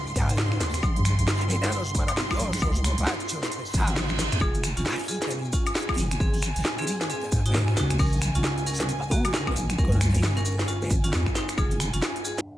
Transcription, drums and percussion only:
0.07 maracas
0.16 kick, open hi-hat, maracas
0.29 closed hi-hat, maracas
0.38 snare, maracas
0.52 finger snap, maracas
0.60 snare, open hi-hat, maracas
0.73 finger snap, closed hi-hat, maracas
0.83 kick, high woodblock, maracas
0.96 closed hi-hat, maracas
1.05 finger snap, open hi-hat, maracas
1.19 closed hi-hat, maracas
1.27 snare, maracas
1.41 closed hi-hat, maracas
1.50 open hi-hat, maracas
1.64 snare, closed hi-hat, maracas
1.72 closed hi-hat, maracas
1.85 maracas
1.95 kick, open hi-hat, maracas
2.08 closed hi-hat, high woodblock, maracas
2.17 snare, maracas
2.31 finger snap, kick, high woodblock, maracas
2.39 open hi-hat, maracas
2.53 finger snap, closed hi-hat, maracas
2.62 kick, high woodblock, maracas
2.76 closed hi-hat, maracas
2.84 finger snap, open hi-hat, maracas
2.98 closed hi-hat, maracas
3.07 snare, maracas
3.20 closed hi-hat, maracas
3.29 open hi-hat, maracas
3.42 snare, open hi-hat, maracas
3.52 closed hi-hat, maracas
3.66 maracas
3.74 kick, open hi-hat, maracas
3.87 closed hi-hat, maracas
3.96 snare, maracas
4.09 finger snap, maracas
4.19 snare, open hi-hat, maracas
4.32 finger snap, closed hi-hat, maracas
4.41 kick, high woodblock, maracas
4.54 closed hi-hat, maracas
4.64 finger snap, open hi-hat, maracas
4.77 closed hi-hat, maracas
4.85 snare, maracas
4.99 closed hi-hat, maracas
5.08 open hi-hat, maracas
5.21 snare, closed hi-hat, maracas
5.30 closed hi-hat, maracas
5.45 maracas
5.53 kick, open hi-hat, maracas
5.67 closed hi-hat, high woodblock, maracas
5.75 snare, maracas
5.89 finger snap, kick, high woodblock, maracas
5.98 open hi-hat, maracas
6.11 finger snap, closed hi-hat, maracas
6.20 kick, maracas
6.34 closed hi-hat, maracas
6.42 finger snap, open hi-hat, maracas
6.56 closed hi-hat, maracas
6.65 snare, maracas
6.78 closed hi-hat, maracas
6.87 open hi-hat, maracas
7.01 snare, open hi-hat, maracas
7.10 closed hi-hat, maracas
7.24 maracas
7.32 kick, open hi-hat, maracas
7.46 closed hi-hat, maracas
7.54 snare, maracas
7.67 finger snap, maracas
7.77 snare, open hi-hat, maracas
7.90 finger snap, closed hi-hat, maracas
7.99 kick, high woodblock, maracas
8.13 closed hi-hat, maracas
8.22 finger snap, open hi-hat, maracas
8.35 closed hi-hat, maracas
8.44 snare, maracas
8.58 closed hi-hat, maracas
8.66 open hi-hat, maracas
8.80 snare, closed hi-hat, maracas
8.89 closed hi-hat, maracas
9.02 maracas
9.11 kick, open hi-hat, maracas
9.25 closed hi-hat, high woodblock, maracas
9.34 snare, maracas
9.47 finger snap, kick, high woodblock, maracas
9.56 open hi-hat, maracas
9.70 finger snap, closed hi-hat, maracas
9.78 kick, maracas
9.92 closed hi-hat, maracas
10.01 finger snap, open hi-hat, maracas
10.14 closed hi-hat, maracas
10.23 snare, maracas
10.37 closed hi-hat, maracas
10.45 open hi-hat, maracas
10.59 snare, open hi-hat, maracas
10.68 closed hi-hat, maracas
10.82 maracas
10.90 kick, open hi-hat, maracas
11.04 closed hi-hat, maracas
11.13 snare, maracas
11.26 finger snap, kick, maracas
11.35 snare, open hi-hat, maracas
11.48 finger snap, closed hi-hat, maracas
11.57 kick, high woodblock, maracas
11.71 closed hi-hat, maracas
11.80 finger snap, open hi-hat, maracas
11.93 closed hi-hat, maracas
12.02 snare, maracas
12.16 closed hi-hat, maracas
12.25 open hi-hat, maracas
12.38 maracas

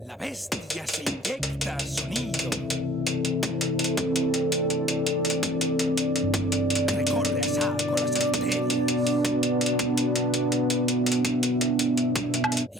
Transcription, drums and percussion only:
0.52 kick, closed hi-hat
0.70 closed hi-hat
0.89 closed hi-hat
0.94 closed hi-hat
1.06 kick, closed hi-hat
1.25 closed hi-hat
1.43 closed hi-hat
1.61 closed hi-hat
1.79 closed hi-hat
1.97 closed hi-hat
2.16 closed hi-hat
2.34 closed hi-hat
2.39 closed hi-hat
2.52 kick, closed hi-hat
2.70 closed hi-hat
3.07 closed hi-hat
3.25 closed hi-hat
3.43 kick, closed hi-hat
3.61 closed hi-hat
3.79 closed hi-hat
3.84 closed hi-hat
3.97 kick, closed hi-hat
4.16 closed hi-hat
4.34 closed hi-hat
4.52 closed hi-hat
4.70 closed hi-hat
4.88 closed hi-hat
5.06 closed hi-hat
5.25 closed hi-hat
5.30 closed hi-hat
5.43 kick, closed hi-hat
5.61 closed hi-hat
5.79 closed hi-hat
5.97 closed hi-hat
6.16 closed hi-hat
6.34 kick, closed hi-hat
6.52 closed hi-hat
6.70 closed hi-hat
6.75 closed hi-hat
6.88 kick, closed hi-hat
7.07 closed hi-hat
7.25 closed hi-hat
7.43 closed hi-hat
7.61 closed hi-hat
7.79 closed hi-hat
7.97 closed hi-hat
8.15 closed hi-hat
8.21 closed hi-hat
8.34 kick, closed hi-hat
8.52 closed hi-hat
8.70 closed hi-hat
8.88 closed hi-hat
9.07 closed hi-hat
9.25 kick, closed hi-hat
9.43 closed hi-hat
9.61 closed hi-hat
9.66 closed hi-hat
9.79 kick, closed hi-hat
9.97 closed hi-hat
10.16 closed hi-hat
10.34 closed hi-hat
10.52 closed hi-hat
10.70 closed hi-hat
10.88 closed hi-hat
11.06 closed hi-hat
11.12 closed hi-hat
11.25 kick, closed hi-hat
11.43 closed hi-hat
11.61 closed hi-hat
11.79 closed hi-hat
11.97 closed hi-hat
12.16 kick, closed hi-hat
12.34 closed hi-hat
12.44 low woodblock
12.52 closed hi-hat
12.57 closed hi-hat

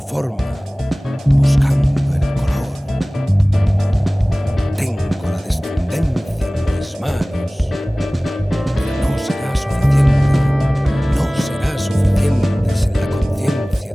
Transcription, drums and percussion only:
0.39 kick, closed hi-hat
0.53 snare, closed hi-hat
0.66 closed hi-hat
0.79 closed hi-hat
0.91 snare
1.06 closed hi-hat
1.19 snare, closed hi-hat
1.31 kick, closed hi-hat
1.44 closed hi-hat
1.58 kick, snare
1.70 closed hi-hat
1.84 kick, snare, closed hi-hat
1.97 snare
2.11 closed hi-hat
2.22 kick, closed hi-hat
2.37 snare, closed hi-hat
2.48 kick, closed hi-hat
2.62 snare, closed hi-hat
2.75 closed hi-hat
2.88 closed hi-hat
3.01 snare
3.15 closed hi-hat
3.27 closed hi-hat
3.40 kick, closed hi-hat
3.52 closed hi-hat
3.67 kick, snare, closed hi-hat
3.80 closed hi-hat
3.93 kick, snare, closed hi-hat
4.06 snare
4.21 kick, closed hi-hat
4.32 kick, snare, closed hi-hat
4.47 closed hi-hat
4.58 kick, closed hi-hat
4.73 snare, closed hi-hat
4.86 closed hi-hat
4.99 closed hi-hat
5.11 snare
5.26 closed hi-hat
5.38 snare, closed hi-hat
5.50 kick, closed hi-hat
5.64 closed hi-hat
5.77 kick, snare, closed hi-hat
5.90 closed hi-hat
6.03 kick, snare, closed hi-hat
6.16 snare
6.41 kick, closed hi-hat
6.56 snare, closed hi-hat
6.68 kick, closed hi-hat
6.81 snare, closed hi-hat
6.95 closed hi-hat
7.08 closed hi-hat
7.21 snare
7.35 closed hi-hat
7.48 closed hi-hat
7.60 kick, closed hi-hat
7.74 snare
8.00 snare
8.14 snare
8.26 snare
8.52 snare
8.66 snare
8.77 kick, crash
8.93 snare
9.03 kick, closed hi-hat
9.30 snare, closed hi-hat
9.55 kick, snare, closed hi-hat
9.70 closed hi-hat
9.82 closed hi-hat
9.97 snare
10.07 kick, open hi-hat
10.22 snare, closed hi-hat
10.34 snare, closed hi-hat
10.60 closed hi-hat
10.75 snare
10.86 kick, closed hi-hat
11.01 snare
11.12 kick, closed hi-hat
11.39 snare, closed hi-hat
11.64 kick, closed hi-hat
11.79 closed hi-hat
11.91 closed hi-hat
12.05 kick, snare
12.16 kick, open hi-hat
12.43 snare, closed hi-hat
12.69 snare, closed hi-hat
12.83 kick
12.95 kick, closed hi-hat
13.10 snare
13.22 kick, closed hi-hat
13.48 snare, closed hi-hat
13.73 kick, snare, closed hi-hat

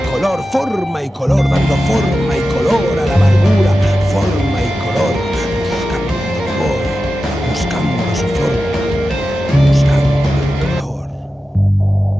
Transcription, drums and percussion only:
0.04 kick, crash
1.55 kick, crash
1.75 crash
1.93 snare, crash
2.12 kick, crash
2.31 kick, crash
2.50 kick, crash
2.70 snare, crash
2.88 kick, crash
3.07 kick, crash
3.26 crash
3.45 snare, crash
3.63 kick, crash
3.82 kick, crash
4.01 kick, crash
4.21 snare, crash
4.39 kick, crash
4.58 kick, crash
4.77 crash
4.95 snare, crash
5.14 kick, crash
5.33 kick, crash
5.52 kick, crash
5.71 snare, crash
5.90 kick, crash
6.09 kick, crash
6.28 crash
6.47 snare, crash
6.66 kick, crash
6.85 kick, crash
7.04 kick, crash
7.23 snare, crash
7.42 snare
7.60 kick, crash
7.79 crash
7.98 snare, crash
8.16 kick, crash
8.35 kick, crash
8.54 kick, crash
8.73 snare, crash
8.92 kick, crash
9.10 kick, crash
9.29 crash
9.48 snare, crash
9.67 kick, crash
9.86 kick, crash
10.05 kick, crash
10.24 snare, crash
10.43 kick, crash
10.61 kick, crash

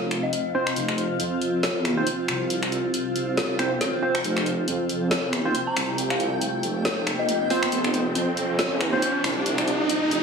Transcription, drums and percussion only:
0.11 finger snap, closed hi-hat
0.33 closed hi-hat
0.67 finger snap
0.76 closed hi-hat
0.88 finger snap
0.98 closed hi-hat
1.20 closed hi-hat
1.42 closed hi-hat
1.63 snare, closed hi-hat
1.85 finger snap, closed hi-hat
2.07 closed hi-hat
2.28 finger snap
2.50 closed hi-hat
2.63 finger snap, closed hi-hat
2.72 closed hi-hat
2.94 closed hi-hat
3.16 closed hi-hat
3.37 snare, closed hi-hat
3.59 finger snap, closed hi-hat
3.81 snare, closed hi-hat
4.15 finger snap
4.24 closed hi-hat
4.37 finger snap
4.46 closed hi-hat
4.68 closed hi-hat
4.89 closed hi-hat
5.11 snare, closed hi-hat
5.33 finger snap, closed hi-hat
5.55 closed hi-hat
5.76 finger snap, open hi-hat
5.98 closed hi-hat
6.10 finger snap
6.20 closed hi-hat
6.41 closed hi-hat
6.63 closed hi-hat
6.85 snare, closed hi-hat
7.07 finger snap, closed hi-hat
7.29 closed hi-hat
7.50 open hi-hat
7.63 finger snap
7.72 closed hi-hat
7.84 finger snap
7.94 closed hi-hat
8.15 closed hi-hat
8.37 closed hi-hat
8.59 snare, closed hi-hat
8.81 finger snap, closed hi-hat
9.02 closed hi-hat
9.24 finger snap, open hi-hat
9.46 closed hi-hat
9.58 finger snap, closed hi-hat
9.68 closed hi-hat
9.89 closed hi-hat
10.11 closed hi-hat

